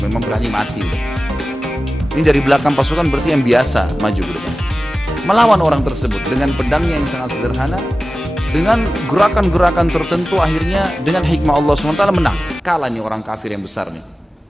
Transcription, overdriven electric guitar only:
0.46 C3
0.58 D#3
0.82 D#3
0.93 C3
1.16 A#3
1.40 G3
1.64 C3
2.34 C3
2.47 D#3
2.71 D#3
2.82 D3
3.05 C4
3.29 A3
3.52 D3
4.23 D3
4.36 F3
4.60 F3
4.71 D#3
4.94 D4
5.18 A#3
5.42 D#3
6.12 A#3
6.25 A3
6.49 D#3
6.60 C3
6.83 A#3
7.07 G3
7.31 C3
8.02 C3
8.14 D#3
8.38 D#3
8.49 C3
8.72 A#3
8.96 G3
9.20 C3
9.90 C3
10.03 D#3
10.27 D#3
10.38 D3
10.61 C4
10.85 A3
11.08 D3
11.79 D3
11.92 F3
12.16 F3
12.27 D#3
12.50 D4

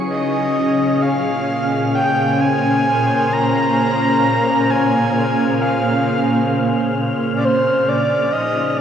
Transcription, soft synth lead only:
0.09 D#5
1.02 F5
1.95 G5
2.40 G#5
3.33 A#5
4.70 G#5
5.62 F5
7.36 D5
7.45 C5
7.89 D5
8.32 D#5
8.70 D#5
8.78 D5

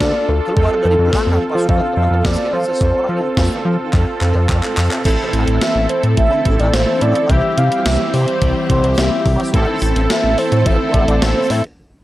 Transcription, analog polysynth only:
Already playing: D4 F4 A4
0.57 C4 F4 A4
5.05 C4 E4 A4
7.30 C4 E4 G4
9.54 C4 E4 A4

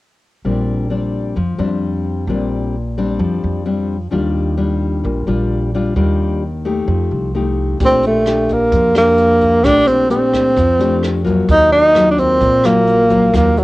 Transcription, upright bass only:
0.45 A#1
1.37 F2
1.59 F2
2.27 A#1
3.19 F2
3.44 F2
4.12 D#2
5.05 A#1
5.28 A#1
5.96 D#2
6.88 F2
7.11 C2
7.80 A#1
8.72 F2
9.64 A#1
10.57 F2
11.48 D#2
12.41 A#1
13.34 D#2

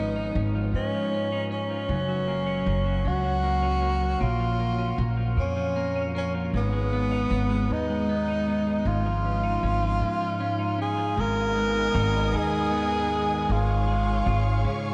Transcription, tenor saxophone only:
Already playing: D#4
0.75 C#4
1.53 C#4
3.08 F#4
4.23 F4
5.40 C#4
6.17 C#4
6.57 B3
7.72 D#4
8.88 F4
10.82 G#4
11.20 A#4
12.36 G#4
13.52 F4

